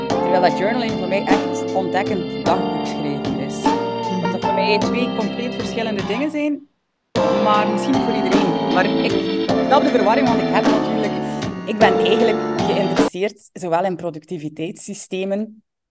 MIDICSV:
0, 0, Header, 1, 6, 480
1, 0, Start_track
1, 0, Tempo, 783290
1, 65, Time_signature, 6, 3, 24, 8
1, 3905, Tempo, 777202
1, 8048, End_track
2, 0, Start_track
2, 0, Title_t, "Clean electric guitar"
2, 0, Program_c, 0, 27
2, 73, Note_on_c, 0, 69, 66
2, 1247, Note_off_c, 0, 69, 0
2, 2240, Note_on_c, 0, 70, 85
2, 2479, Note_off_c, 0, 70, 0
2, 2479, Note_on_c, 0, 69, 85
2, 2570, Note_off_c, 0, 69, 0
2, 2604, Note_on_c, 0, 70, 74
2, 2634, Note_off_c, 0, 70, 0
2, 2727, Note_on_c, 0, 69, 81
2, 2941, Note_off_c, 0, 69, 0
2, 2963, Note_on_c, 0, 67, 72
2, 3470, Note_off_c, 0, 67, 0
2, 8048, End_track
3, 0, Start_track
3, 0, Title_t, "Grand piano"
3, 0, Program_c, 1, 0
3, 0, Control_c, 1, 64, 127
3, 0, Note_on_c, 1, 58, 52
3, 0, Note_on_c, 1, 64, 51
3, 0, Note_on_c, 1, 67, 51
3, 60, Note_on_c, 1, 57, 69
3, 63, Note_on_c, 1, 50, 52
3, 63, Note_on_c, 1, 62, 63
3, 69, Note_on_c, 1, 65, 65
3, 72, Note_on_c, 1, 72, 80
3, 73, Control_c, 1, 64, 0
3, 74, Note_off_c, 1, 64, 0
3, 74, Note_off_c, 1, 67, 0
3, 77, Note_off_c, 1, 58, 0
3, 182, Control_c, 1, 64, 127
3, 636, Note_off_c, 1, 57, 0
3, 638, Note_off_c, 1, 62, 0
3, 641, Note_off_c, 1, 65, 0
3, 643, Note_off_c, 1, 72, 0
3, 761, Note_off_c, 1, 50, 0
3, 781, Note_on_c, 1, 57, 60
3, 787, Note_on_c, 1, 62, 61
3, 791, Note_on_c, 1, 65, 61
3, 797, Note_on_c, 1, 74, 73
3, 1357, Note_off_c, 1, 57, 0
3, 1360, Note_off_c, 1, 62, 0
3, 1362, Note_off_c, 1, 65, 0
3, 1365, Note_off_c, 1, 74, 0
3, 1497, Note_on_c, 1, 55, 82
3, 1501, Note_on_c, 1, 62, 72
3, 1502, Note_on_c, 1, 50, 61
3, 1509, Note_on_c, 1, 65, 76
3, 1510, Note_on_c, 1, 70, 89
3, 1515, Control_c, 1, 64, 0
3, 1625, Control_c, 1, 64, 127
3, 2075, Note_off_c, 1, 55, 0
3, 2077, Note_off_c, 1, 62, 0
3, 2081, Note_off_c, 1, 65, 0
3, 2082, Note_off_c, 1, 70, 0
3, 2201, Note_off_c, 1, 50, 0
3, 2222, Note_on_c, 1, 55, 54
3, 2224, Note_on_c, 1, 62, 53
3, 2227, Note_on_c, 1, 65, 50
3, 2232, Note_on_c, 1, 70, 60
3, 2797, Note_off_c, 1, 55, 0
3, 2799, Note_off_c, 1, 62, 0
3, 2800, Note_off_c, 1, 65, 0
3, 2803, Note_off_c, 1, 70, 0
3, 2948, Note_on_c, 1, 55, 74
3, 2952, Note_on_c, 1, 60, 58
3, 2953, Note_on_c, 1, 48, 56
3, 2956, Control_c, 1, 64, 0
3, 2958, Note_on_c, 1, 64, 58
3, 2958, Note_on_c, 1, 70, 80
3, 3066, Control_c, 1, 64, 127
3, 3520, Note_off_c, 1, 55, 0
3, 3522, Note_off_c, 1, 60, 0
3, 3524, Note_off_c, 1, 64, 0
3, 3525, Note_off_c, 1, 70, 0
3, 3644, Note_off_c, 1, 48, 0
3, 3674, Control_c, 1, 64, 0
3, 4385, Note_on_c, 1, 58, 95
3, 4390, Note_on_c, 1, 62, 86
3, 4391, Note_on_c, 1, 48, 77
3, 4392, Note_on_c, 1, 63, 71
3, 4400, Note_on_c, 1, 72, 109
3, 4429, Note_off_c, 1, 63, 0
3, 4434, Note_on_c, 1, 64, 92
3, 4514, Control_c, 1, 64, 127
3, 4961, Note_off_c, 1, 58, 0
3, 4963, Note_off_c, 1, 62, 0
3, 4968, Note_off_c, 1, 72, 0
3, 4985, Note_off_c, 1, 64, 0
3, 5087, Note_off_c, 1, 48, 0
3, 5112, Note_on_c, 1, 58, 71
3, 5114, Note_on_c, 1, 67, 60
3, 5116, Note_on_c, 1, 45, 63
3, 5118, Control_c, 1, 64, 0
3, 5122, Note_on_c, 1, 69, 58
3, 5125, Note_on_c, 1, 73, 67
3, 5242, Control_c, 1, 64, 127
3, 5684, Note_off_c, 1, 58, 0
3, 5685, Note_off_c, 1, 67, 0
3, 5689, Note_off_c, 1, 69, 0
3, 5690, Note_off_c, 1, 73, 0
3, 5809, Note_off_c, 1, 45, 0
3, 5825, Note_on_c, 1, 60, 80
3, 5830, Note_on_c, 1, 64, 76
3, 5833, Note_on_c, 1, 50, 65
3, 5835, Note_on_c, 1, 65, 70
3, 5838, Control_c, 1, 64, 0
3, 5839, Note_on_c, 1, 74, 88
3, 5938, Control_c, 1, 64, 127
3, 6400, Note_off_c, 1, 60, 0
3, 6403, Note_off_c, 1, 64, 0
3, 6405, Note_off_c, 1, 65, 0
3, 6407, Note_off_c, 1, 74, 0
3, 6527, Note_off_c, 1, 50, 0
3, 6546, Note_on_c, 1, 60, 85
3, 6549, Note_on_c, 1, 63, 73
3, 6555, Note_on_c, 1, 50, 76
3, 6558, Control_c, 1, 64, 0
3, 6558, Note_on_c, 1, 66, 72
3, 6558, Note_on_c, 1, 73, 73
3, 6594, Note_off_c, 1, 73, 0
3, 6599, Note_on_c, 1, 74, 86
3, 6651, Control_c, 1, 64, 127
3, 7120, Note_off_c, 1, 60, 0
3, 7121, Note_off_c, 1, 63, 0
3, 7126, Note_off_c, 1, 66, 0
3, 7146, Note_off_c, 1, 74, 0
3, 7247, Note_off_c, 1, 50, 0
3, 7257, Note_on_c, 1, 55, 97
3, 7258, Note_on_c, 1, 58, 91
3, 7263, Note_on_c, 1, 50, 86
3, 7263, Note_on_c, 1, 65, 98
3, 7267, Note_on_c, 1, 69, 112
3, 7277, Control_c, 1, 64, 0
3, 7388, Control_c, 1, 64, 127
3, 7834, Note_off_c, 1, 55, 0
3, 7835, Note_off_c, 1, 58, 0
3, 7837, Note_off_c, 1, 65, 0
3, 7839, Note_off_c, 1, 69, 0
3, 7960, Note_off_c, 1, 50, 0
3, 7978, Note_on_c, 1, 58, 69
3, 7980, Note_on_c, 1, 62, 63
3, 7984, Note_on_c, 1, 65, 62
3, 7985, Note_on_c, 1, 48, 63
3, 7986, Note_on_c, 1, 71, 65
3, 7995, Control_c, 1, 64, 0
3, 8027, Note_off_c, 1, 71, 0
3, 8029, Note_on_c, 1, 72, 76
3, 8048, Note_off_c, 1, 48, 0
3, 8048, Note_off_c, 1, 58, 0
3, 8048, Note_off_c, 1, 62, 0
3, 8048, Note_off_c, 1, 65, 0
3, 8048, Note_off_c, 1, 72, 0
3, 8048, End_track
4, 0, Start_track
4, 0, Title_t, "Tonewheel organ"
4, 0, Program_c, 2, 16
4, 62, Note_on_c, 2, 53, 47
4, 62, Note_on_c, 2, 62, 47
4, 63, Note_on_c, 2, 60, 48
4, 65, Note_on_c, 2, 69, 54
4, 1482, Note_off_c, 2, 53, 0
4, 1482, Note_off_c, 2, 60, 0
4, 1482, Note_off_c, 2, 62, 0
4, 1483, Note_off_c, 2, 69, 0
4, 1514, Note_on_c, 2, 57, 47
4, 1515, Note_on_c, 2, 62, 63
4, 1515, Note_on_c, 2, 67, 72
4, 1518, Note_on_c, 2, 53, 65
4, 1551, Note_off_c, 2, 57, 0
4, 1556, Note_on_c, 2, 58, 55
4, 2927, Note_off_c, 2, 62, 0
4, 2927, Note_off_c, 2, 67, 0
4, 2928, Note_off_c, 2, 53, 0
4, 2946, Note_off_c, 2, 58, 0
4, 2953, Note_on_c, 2, 58, 53
4, 2954, Note_on_c, 2, 52, 55
4, 2954, Note_on_c, 2, 60, 52
4, 2955, Note_on_c, 2, 65, 47
4, 2991, Note_off_c, 2, 65, 0
4, 2993, Note_on_c, 2, 67, 59
4, 3669, Note_off_c, 2, 52, 0
4, 3669, Note_off_c, 2, 58, 0
4, 3669, Note_off_c, 2, 60, 0
4, 3689, Note_off_c, 2, 67, 0
4, 4389, Note_on_c, 2, 52, 53
4, 4394, Note_on_c, 2, 58, 51
4, 4397, Note_on_c, 2, 62, 60
4, 4632, Note_on_c, 2, 65, 76
4, 4708, Note_off_c, 2, 52, 0
4, 4711, Note_off_c, 2, 58, 0
4, 4713, Note_off_c, 2, 62, 0
4, 4865, Note_on_c, 2, 67, 91
4, 4868, Note_on_c, 2, 60, 72
4, 4870, Note_on_c, 2, 61, 70
4, 4878, Note_off_c, 2, 65, 0
4, 5098, Note_on_c, 2, 55, 58
4, 5099, Note_off_c, 2, 61, 0
4, 5103, Note_on_c, 2, 58, 55
4, 5106, Note_on_c, 2, 61, 61
4, 5341, Note_off_c, 2, 61, 0
4, 5347, Note_on_c, 2, 69, 108
4, 5348, Note_on_c, 2, 61, 73
4, 5349, Note_on_c, 2, 64, 74
4, 5363, Note_off_c, 2, 67, 0
4, 5565, Note_off_c, 2, 60, 0
4, 5800, Note_off_c, 2, 55, 0
4, 5802, Note_off_c, 2, 58, 0
4, 5804, Note_off_c, 2, 69, 0
4, 5805, Note_off_c, 2, 61, 0
4, 5805, Note_off_c, 2, 64, 0
4, 5821, Note_on_c, 2, 50, 54
4, 5827, Note_on_c, 2, 60, 65
4, 5830, Note_on_c, 2, 69, 92
4, 5830, Note_on_c, 2, 76, 57
4, 6521, Note_off_c, 2, 50, 0
4, 6525, Note_off_c, 2, 76, 0
4, 6541, Note_off_c, 2, 60, 0
4, 6548, Note_on_c, 2, 54, 58
4, 6548, Note_on_c, 2, 60, 55
4, 6554, Note_on_c, 2, 63, 66
4, 6765, Note_off_c, 2, 69, 0
4, 6868, Note_off_c, 2, 54, 0
4, 6868, Note_off_c, 2, 60, 0
4, 6871, Note_off_c, 2, 63, 0
4, 7268, Note_on_c, 2, 69, 58
4, 7274, Note_on_c, 2, 58, 50
4, 7277, Note_on_c, 2, 65, 66
4, 7509, Note_off_c, 2, 65, 0
4, 7517, Note_on_c, 2, 65, 79
4, 7587, Note_off_c, 2, 69, 0
4, 7590, Note_off_c, 2, 58, 0
4, 7744, Note_on_c, 2, 58, 63
4, 7748, Note_on_c, 2, 62, 63
4, 7751, Note_on_c, 2, 67, 88
4, 7759, Note_off_c, 2, 65, 0
4, 7985, Note_off_c, 2, 58, 0
4, 7986, Note_off_c, 2, 62, 0
4, 7992, Note_on_c, 2, 58, 60
4, 7993, Note_on_c, 2, 62, 51
4, 7996, Note_on_c, 2, 65, 60
4, 8048, Note_off_c, 2, 58, 0
4, 8048, Note_off_c, 2, 62, 0
4, 8048, Note_off_c, 2, 65, 0
4, 8048, Note_off_c, 2, 67, 0
4, 8048, End_track
5, 0, Start_track
5, 0, Title_t, "Slap bass"
5, 0, Program_c, 3, 36
5, 60, Note_on_c, 3, 38, 75
5, 760, Note_off_c, 3, 38, 0
5, 787, Note_on_c, 3, 45, 79
5, 1268, Note_on_c, 3, 37, 69
5, 1277, Note_off_c, 3, 45, 0
5, 1489, Note_off_c, 3, 37, 0
5, 1508, Note_on_c, 3, 38, 82
5, 2204, Note_off_c, 3, 38, 0
5, 2232, Note_on_c, 3, 46, 86
5, 2685, Note_off_c, 3, 46, 0
5, 2713, Note_on_c, 3, 35, 80
5, 2931, Note_off_c, 3, 35, 0
5, 2951, Note_on_c, 3, 36, 81
5, 3643, Note_off_c, 3, 36, 0
5, 4391, Note_on_c, 3, 36, 95
5, 4846, Note_off_c, 3, 36, 0
5, 4872, Note_on_c, 3, 38, 88
5, 5092, Note_off_c, 3, 38, 0
5, 5108, Note_on_c, 3, 33, 93
5, 5564, Note_off_c, 3, 33, 0
5, 5830, Note_on_c, 3, 38, 105
5, 6285, Note_off_c, 3, 38, 0
5, 6309, Note_on_c, 3, 40, 87
5, 6530, Note_off_c, 3, 40, 0
5, 6544, Note_on_c, 3, 38, 105
5, 7002, Note_off_c, 3, 38, 0
5, 7267, Note_on_c, 3, 38, 102
5, 7722, Note_off_c, 3, 38, 0
5, 7745, Note_on_c, 3, 40, 87
5, 7967, Note_off_c, 3, 40, 0
5, 7988, Note_on_c, 3, 36, 110
5, 8048, Note_off_c, 3, 36, 0
5, 8048, End_track
6, 0, Start_track
6, 0, Title_t, "Drums"
6, 62, Note_on_c, 9, 36, 88
6, 62, Note_on_c, 9, 42, 70
6, 123, Note_off_c, 9, 36, 0
6, 123, Note_off_c, 9, 42, 0
6, 303, Note_on_c, 9, 42, 41
6, 364, Note_off_c, 9, 42, 0
6, 544, Note_on_c, 9, 36, 66
6, 548, Note_on_c, 9, 42, 38
6, 606, Note_off_c, 9, 36, 0
6, 609, Note_off_c, 9, 42, 0
6, 791, Note_on_c, 9, 42, 53
6, 801, Note_on_c, 9, 38, 80
6, 852, Note_off_c, 9, 42, 0
6, 862, Note_off_c, 9, 38, 0
6, 1029, Note_on_c, 9, 42, 35
6, 1090, Note_off_c, 9, 42, 0
6, 1263, Note_on_c, 9, 42, 35
6, 1267, Note_on_c, 9, 36, 57
6, 1324, Note_off_c, 9, 42, 0
6, 1329, Note_off_c, 9, 36, 0
6, 1508, Note_on_c, 9, 42, 71
6, 1509, Note_on_c, 9, 36, 90
6, 1569, Note_off_c, 9, 42, 0
6, 1570, Note_off_c, 9, 36, 0
6, 1749, Note_on_c, 9, 42, 38
6, 1811, Note_off_c, 9, 42, 0
6, 1990, Note_on_c, 9, 36, 72
6, 1995, Note_on_c, 9, 42, 42
6, 2051, Note_off_c, 9, 36, 0
6, 2056, Note_off_c, 9, 42, 0
6, 2232, Note_on_c, 9, 42, 57
6, 2243, Note_on_c, 9, 38, 77
6, 2294, Note_off_c, 9, 42, 0
6, 2304, Note_off_c, 9, 38, 0
6, 2471, Note_on_c, 9, 42, 39
6, 2532, Note_off_c, 9, 42, 0
6, 2709, Note_on_c, 9, 42, 38
6, 2711, Note_on_c, 9, 36, 62
6, 2770, Note_off_c, 9, 42, 0
6, 2772, Note_off_c, 9, 36, 0
6, 2950, Note_on_c, 9, 42, 73
6, 2951, Note_on_c, 9, 36, 93
6, 3012, Note_off_c, 9, 42, 0
6, 3013, Note_off_c, 9, 36, 0
6, 3189, Note_on_c, 9, 42, 39
6, 3251, Note_off_c, 9, 42, 0
6, 3430, Note_on_c, 9, 36, 63
6, 3434, Note_on_c, 9, 42, 38
6, 3491, Note_off_c, 9, 36, 0
6, 3496, Note_off_c, 9, 42, 0
6, 3670, Note_on_c, 9, 36, 78
6, 3671, Note_on_c, 9, 49, 67
6, 3731, Note_off_c, 9, 36, 0
6, 3732, Note_off_c, 9, 49, 0
6, 4388, Note_on_c, 9, 49, 88
6, 4390, Note_on_c, 9, 36, 110
6, 4450, Note_off_c, 9, 49, 0
6, 4452, Note_off_c, 9, 36, 0
6, 4626, Note_on_c, 9, 53, 40
6, 4688, Note_off_c, 9, 53, 0
6, 4870, Note_on_c, 9, 36, 77
6, 4872, Note_on_c, 9, 53, 56
6, 4932, Note_off_c, 9, 36, 0
6, 4934, Note_off_c, 9, 53, 0
6, 5111, Note_on_c, 9, 53, 61
6, 5112, Note_on_c, 9, 39, 102
6, 5122, Note_on_c, 9, 38, 98
6, 5173, Note_off_c, 9, 53, 0
6, 5174, Note_off_c, 9, 39, 0
6, 5183, Note_off_c, 9, 38, 0
6, 5350, Note_on_c, 9, 53, 33
6, 5412, Note_off_c, 9, 53, 0
6, 5585, Note_on_c, 9, 53, 49
6, 5591, Note_on_c, 9, 36, 77
6, 5647, Note_off_c, 9, 53, 0
6, 5653, Note_off_c, 9, 36, 0
6, 5830, Note_on_c, 9, 36, 113
6, 5830, Note_on_c, 9, 53, 75
6, 5892, Note_off_c, 9, 36, 0
6, 5892, Note_off_c, 9, 53, 0
6, 6066, Note_on_c, 9, 53, 38
6, 6128, Note_off_c, 9, 53, 0
6, 6309, Note_on_c, 9, 36, 80
6, 6313, Note_on_c, 9, 53, 55
6, 6322, Note_on_c, 9, 38, 32
6, 6371, Note_off_c, 9, 36, 0
6, 6375, Note_off_c, 9, 53, 0
6, 6384, Note_off_c, 9, 38, 0
6, 6544, Note_on_c, 9, 39, 108
6, 6549, Note_on_c, 9, 53, 61
6, 6560, Note_on_c, 9, 38, 95
6, 6606, Note_off_c, 9, 39, 0
6, 6611, Note_off_c, 9, 53, 0
6, 6621, Note_off_c, 9, 38, 0
6, 6787, Note_on_c, 9, 53, 37
6, 6849, Note_off_c, 9, 53, 0
6, 7021, Note_on_c, 9, 53, 45
6, 7027, Note_on_c, 9, 36, 81
6, 7082, Note_off_c, 9, 53, 0
6, 7089, Note_off_c, 9, 36, 0
6, 7263, Note_on_c, 9, 53, 77
6, 7265, Note_on_c, 9, 36, 117
6, 7325, Note_off_c, 9, 53, 0
6, 7327, Note_off_c, 9, 36, 0
6, 7501, Note_on_c, 9, 53, 38
6, 7563, Note_off_c, 9, 53, 0
6, 7743, Note_on_c, 9, 36, 89
6, 7746, Note_on_c, 9, 53, 56
6, 7805, Note_off_c, 9, 36, 0
6, 7808, Note_off_c, 9, 53, 0
6, 7981, Note_on_c, 9, 53, 59
6, 7982, Note_on_c, 9, 39, 109
6, 7992, Note_on_c, 9, 38, 106
6, 8043, Note_off_c, 9, 53, 0
6, 8044, Note_off_c, 9, 39, 0
6, 8048, Note_off_c, 9, 38, 0
6, 8048, End_track
0, 0, End_of_file